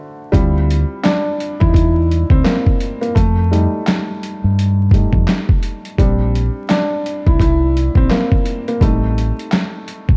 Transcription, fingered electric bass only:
0.33 0.83 D2 loud
1.61 2.23 E2 medium
2.30 2.43 D2 medium
3.16 3.66 F2 loud
4.44 5.05 G2 medium
5.13 5.25 F2 medium
5.99 6.48 A#1 loud
7.27 7.88 C2 medium
7.95 8.08 A#1 medium
8.81 9.31 A1 loud
10.09 10.16 A#1 medium

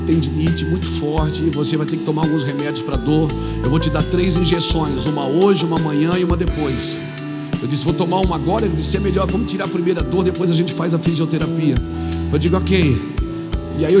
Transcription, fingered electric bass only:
0.00 0.97 E2 medium
1.18 1.48 E2 loud
2.94 3.24 A1 loud
3.30 4.49 A1 medium
4.70 5.01 E1 loud
6.47 6.77 D2 loud
7.88 8.18 D3 medium
8.24 9.43 D2 medium
10.00 10.30 E2 medium
11.41 11.71 E3 medium
11.76 12.96 E2 loud
13.53 13.83 E2 medium

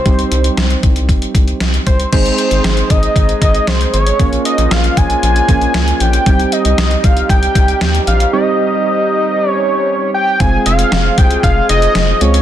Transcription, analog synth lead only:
0.00 0.83 C5 medium
1.87 2.11 C5 medium
2.12 2.37 C5 medium
2.38 2.92 C5 medium
2.90 3.41 D#5 loud
3.42 3.69 D#5 loud
3.68 3.93 C5 medium
3.94 4.42 C#5 loud
4.45 4.73 D#5 medium
4.71 4.99 F5 loud
4.97 6.02 G#5 loud
6.01 6.54 G5 loud
6.52 7.05 D#5 loud
7.04 7.29 F5 loud
7.30 8.03 G5 loud
8.07 8.31 F5 loud
8.33 9.49 D#5 medium
9.49 10.10 C#5 medium
10.14 10.42 G5 loud
10.40 10.66 G#5 loud
10.66 11.19 F5 loud
11.18 11.43 G5 loud
11.44 11.68 F5 loud
11.70 12.23 D#5 loud
12.21 12.42 C#5 loud

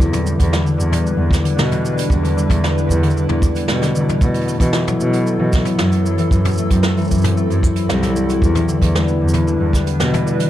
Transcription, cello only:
0.00 0.32 E2 medium
0.40 0.48 E2 loud
0.78 1.11 E2 medium
1.18 1.27 E2 medium
1.57 1.90 B2 medium
2.10 2.43 E2 medium
2.49 2.58 E2 loud
2.89 3.22 E2 loud
3.29 3.38 E2 medium
3.69 4.01 B2 medium
4.21 4.53 B2 medium
4.59 4.69 B2 loud
5.00 5.33 B2 medium
5.40 5.48 B2 medium
5.79 6.11 F#2 medium
6.31 6.64 F#2 medium
6.71 6.80 F#2 medium
7.11 7.43 F#2 medium
7.49 7.58 F#2 medium
7.88 8.21 C2 medium
8.42 8.74 E2 loud
8.82 8.90 E2 loud
9.20 9.53 E2 medium
9.60 9.69 E2 medium
10.00 10.33 B2 medium

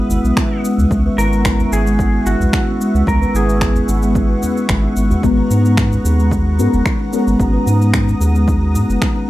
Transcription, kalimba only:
0.10 0.24 E4 medium
0.24 0.36 G#3 medium
0.37 0.51 E4 medium
0.51 0.63 C#4 medium
0.64 0.77 G#3 medium
0.79 0.86 G#3 medium
0.92 1.05 C#4 medium
1.06 1.18 B4 loud
1.19 1.32 E4 medium
1.33 1.44 G#3 medium
1.45 1.59 E4 medium
1.60 1.72 C#4 medium
1.73 1.85 G#4 medium
1.86 1.94 G#3 medium
1.99 2.12 E4 medium
2.14 2.25 F#4 medium
2.26 2.40 E4 medium
2.41 2.52 G#3 medium
2.54 2.67 E4 medium
2.68 2.80 C#4 loud
2.80 2.93 G#3 loud
2.94 3.02 G#3 medium
3.21 3.34 B4 medium
3.34 3.48 E4 medium
3.48 3.60 G#3 medium
3.75 3.87 C#4 medium
3.88 4.01 G#4 medium
4.02 4.10 G#3 medium
4.15 4.28 E4 medium
4.30 4.41 F#4 medium
4.42 4.55 C#4 loud
4.56 4.68 C#4 medium
4.69 4.82 G#3 medium
4.83 4.95 D#4 medium
4.96 5.10 G#3 medium
5.10 5.22 F#4 medium
5.23 5.37 C#4 medium
5.37 5.50 B4 medium
5.50 5.64 D#4 medium
5.64 5.76 G#3 medium
5.91 6.04 C#4 medium
6.04 6.17 G#4 medium
6.19 6.26 G#3 medium
6.31 6.44 D#4 medium
6.45 6.57 F#4 medium
6.58 6.72 D#4 medium
6.73 6.84 G#3 medium
6.99 7.12 C#4 medium
7.12 7.25 G#3 medium
7.27 7.34 G#3 medium
7.39 7.53 C#4 medium
7.53 7.66 B4 medium
7.66 7.80 D#4 medium
7.80 7.92 G#3 medium
8.08 8.20 C#4 medium
8.20 8.33 G#4 medium
8.35 8.42 G#3 loud
8.47 8.60 D#4 medium
8.61 8.73 F#4 medium
8.74 8.88 D#4 medium
8.89 9.00 G#3 medium
9.02 9.15 D#4 medium
9.16 9.28 C#4 loud

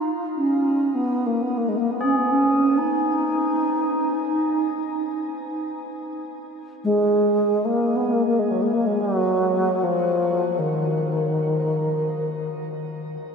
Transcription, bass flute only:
0.37 0.96 C#4 medium
0.95 1.28 B3 medium
1.26 1.44 A#3 medium
1.42 1.59 B3 medium
1.57 1.70 A#3 medium
1.69 1.79 G#3 medium
1.77 1.92 A#3 medium
1.77 1.81 B3 soft
1.91 2.05 B3 medium
2.04 2.18 C#4 medium
2.16 2.32 B3 medium
2.31 2.80 C#4 medium
2.78 5.03 D#4 medium
6.84 7.67 G#3 medium
7.65 7.98 A#3 medium
7.96 8.14 B3 medium
8.13 8.25 A#3 medium
8.26 8.41 A#3 medium
8.39 8.52 G#3 medium
8.51 8.63 F#3 medium
8.62 8.75 G#3 medium
8.73 8.88 A#3 medium
8.86 9.02 G#3 medium
9.00 9.85 F#3 medium
9.83 10.60 F3 medium
10.59 13.15 D#3 medium

